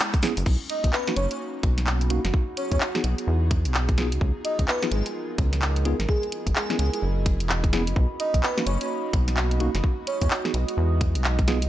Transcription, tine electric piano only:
0.23 0.32 B3 medium
0.23 0.32 C#4 medium
0.23 0.32 E4 medium
0.23 0.32 G#4 medium
1.08 1.13 A#3 medium
1.08 1.13 C#4 medium
1.08 1.13 D#4 medium
1.08 1.13 F#4 medium
2.10 2.19 A#3 medium
2.10 2.19 C#4 medium
2.10 2.19 D#4 medium
2.10 2.19 F#4 medium
2.95 3.01 B3 medium
2.95 3.01 D#4 medium
2.95 3.01 F#4 medium
2.95 3.01 G#4 medium
3.98 4.07 B3 medium
3.98 4.07 D#4 medium
3.98 4.07 F4 medium
3.98 4.07 G#4 medium
4.83 4.88 B3 medium
4.83 4.88 D#4 medium
4.83 4.88 F4 medium
4.83 4.88 G#4 medium
5.85 5.94 B3 medium
5.85 5.94 D#4 medium
5.85 5.94 F4 medium
5.85 5.94 G#4 medium
6.70 6.76 B3 medium
6.70 6.76 C#4 medium
6.70 6.76 E4 medium
6.70 6.76 G#4 medium
7.73 7.82 B3 medium
7.73 7.82 C#4 medium
7.73 7.82 E4 medium
7.73 7.82 G#4 medium
8.58 8.63 A#3 medium
8.58 8.63 C#4 medium
8.58 8.63 D#4 medium
8.58 8.63 F#4 medium
9.60 9.69 A#3 medium
9.60 9.69 C#4 medium
9.60 9.69 D#4 medium
9.60 9.69 F#4 medium
10.45 10.51 B3 medium
10.45 10.51 D#4 medium
10.45 10.51 F#4 medium
10.45 10.51 G#4 medium
11.48 11.57 B3 medium
11.48 11.57 D#4 medium
11.48 11.57 F4 medium
11.48 11.57 G#4 medium

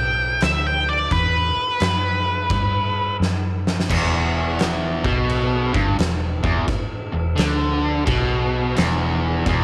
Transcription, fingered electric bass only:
0.00 0.40 B1 medium
0.42 1.10 D2 loud
1.11 1.54 E2 loud
1.56 muted fingered electric bass stroke soft
1.81 2.48 F#2 medium
2.50 3.18 G2 medium
3.20 3.87 F#2 loud
3.90 5.01 E1 loud
5.05 5.70 B1 loud
5.75 5.97 G1 loud
5.99 6.41 E1 medium
6.44 6.66 E1 medium
7.13 7.36 E1 medium
7.38 8.03 D2 medium
8.07 8.73 B1 medium
8.78 9.43 E1 loud
9.47 9.63 E1 loud

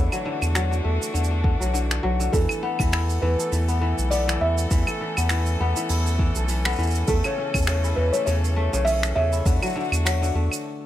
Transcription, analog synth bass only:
0.42 0.81 E2 medium
0.85 0.99 E2 medium
1.15 1.56 E2 medium
1.61 2.00 B1 medium
2.04 2.29 B1 medium
2.33 2.47 E2 medium
2.80 3.19 E2 medium
3.23 3.36 E2 medium
3.52 3.94 E2 medium
3.99 4.38 B1 medium
4.41 4.67 E2 medium
4.71 4.85 E2 medium
5.18 5.57 E2 medium
5.61 5.74 E2 medium
5.90 6.32 E2 medium
6.36 6.75 B1 medium
6.78 7.04 E2 medium
7.08 7.22 E2 medium
7.55 7.94 E2 medium
7.98 8.11 E2 medium
8.27 8.69 E2 medium
8.74 9.13 B1 medium
9.17 9.42 E2 medium
9.46 9.60 E2 medium
9.92 10.31 E2 medium
10.35 10.49 E2 medium

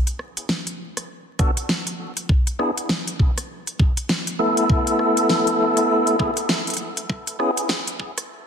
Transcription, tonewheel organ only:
1.39 1.51 B3 loud
1.39 1.51 D4 medium
1.39 1.51 F#4 medium
1.39 1.51 A4 loud
2.59 2.71 B3 medium
2.59 2.71 D4 medium
2.59 2.71 E4 medium
2.59 2.71 G#4 medium
4.39 6.16 A3 medium
4.39 6.16 B3 medium
4.39 6.16 E4 medium
4.39 6.16 A4 loud
6.19 6.31 A3 loud
6.19 6.31 B3 medium
6.19 6.31 E4 medium
6.19 6.31 G#4 loud
7.39 7.51 B3 medium
7.39 7.51 C#4 medium
7.39 7.51 E4 medium
7.39 7.51 G#4 medium

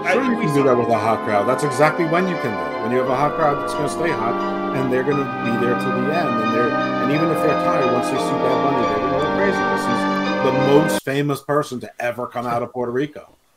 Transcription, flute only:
0.00 0.92 C6 soft
0.94 1.97 C6 soft
1.99 3.08 C6 soft
3.06 4.08 D6 medium
4.08 4.85 D6 medium
5.11 6.10 D#6 medium
6.13 7.12 D#6 medium
7.15 8.17 D#6 medium
8.15 9.18 D6 medium
9.18 10.28 D6 medium
10.26 10.98 A#5 medium

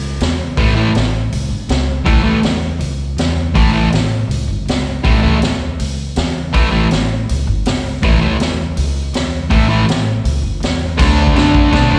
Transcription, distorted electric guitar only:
0.57 0.72 A2 medium
0.57 0.72 E3 medium
0.57 0.73 A3 loud
0.75 0.90 A2 medium
0.75 0.91 E3 medium
0.75 0.91 A3 loud
2.05 2.21 A2 medium
2.05 2.21 E3 loud
2.05 2.21 A3 loud
2.24 2.39 A2 medium
2.24 2.39 E3 loud
2.24 2.39 A3 loud
3.54 3.70 A2 medium
3.54 3.70 E3 medium
3.54 3.70 A3 medium
3.73 3.88 A2 medium
3.73 3.89 E3 loud
3.73 3.89 A3 loud
5.03 5.19 A2 medium
5.03 5.19 E3 medium
5.03 5.19 A3 medium
5.22 5.37 A2 medium
5.22 5.37 E3 medium
5.22 5.38 A3 medium
6.53 6.68 A2 medium
6.53 6.68 E3 medium
6.53 6.68 A3 loud
6.71 6.87 A2 medium
6.71 6.87 E3 loud
6.71 6.87 A3 loud
8.02 8.17 A2 medium
8.02 8.18 E3 loud
8.02 8.18 A3 medium
8.21 8.36 A2 medium
8.21 8.36 E3 loud
8.21 8.36 A3 loud
9.50 9.65 A2 medium
9.50 9.66 E3 medium
9.50 9.66 A3 medium
9.69 9.84 A2 medium
9.69 9.84 E3 medium
9.69 9.85 A3 loud
10.97 11.34 D3 medium
10.97 11.36 A3 loud
10.97 11.37 D4 loud
11.35 11.70 D3 medium
11.35 11.73 A3 medium
11.35 11.73 D4 medium
11.71 11.99 D3 medium
11.71 11.94 A3 loud
11.71 11.90 D4 loud
11.91 11.99 A3 medium
11.91 11.99 D4 medium

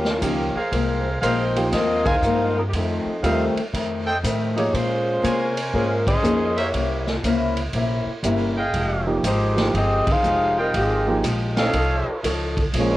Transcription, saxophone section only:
0.00 0.57 C#4 medium
0.00 0.57 F4 medium
0.00 0.57 A#4 medium
1.23 1.70 A#3 medium
1.23 1.69 D#4 medium
1.23 1.69 F4 medium
1.23 1.69 C5 medium
1.73 2.06 C4 medium
1.73 2.06 F4 medium
1.73 2.05 A#4 medium
1.73 2.06 D#5 medium
2.06 2.56 D#4 medium
2.06 2.56 A#4 medium
2.06 2.56 C5 medium
2.06 2.56 F5 medium
2.58 2.63 F3 medium
2.58 2.63 C4 medium
2.58 2.63 D#4 medium
2.58 2.63 A#4 medium
2.69 2.73 G4 soft
2.75 3.24 F3 medium
2.75 3.24 C4 medium
2.75 3.24 D#4 medium
2.75 3.24 A4 medium
4.57 4.72 A#3 medium
4.57 4.72 D#4 medium
4.57 4.73 G4 medium
4.57 4.72 C#5 medium
4.74 5.57 G#3 medium
4.74 5.57 C#4 medium
4.74 5.57 F4 medium
4.74 5.57 C5 loud
5.75 6.05 G#3 medium
5.75 6.05 C#4 medium
5.75 6.05 F4 medium
5.75 6.05 A#4 medium
6.08 6.54 C#4 medium
6.08 6.54 G#4 medium
6.08 6.54 C5 medium
6.08 6.54 D#5 medium
6.59 7.08 A#3 medium
6.59 7.08 E4 medium
6.59 7.08 G4 medium
6.59 7.08 C#5 medium
9.26 9.72 G#3 medium
9.26 9.72 D#4 medium
9.26 9.72 G4 medium
9.26 9.72 C5 medium
9.77 10.09 C4 medium
9.77 10.09 G4 medium
9.77 10.09 G#4 medium
9.77 10.09 D#5 medium
10.11 10.59 D#4 medium
10.11 10.59 G#4 medium
10.11 10.59 C5 medium
10.11 10.59 F5 loud
10.60 10.75 G3 medium
10.60 10.74 C4 medium
10.60 10.75 D#4 medium
10.60 10.74 A#4 medium
10.76 11.22 D#3 medium
10.76 11.22 C4 medium
10.76 11.22 G4 medium
10.76 11.22 G#4 medium

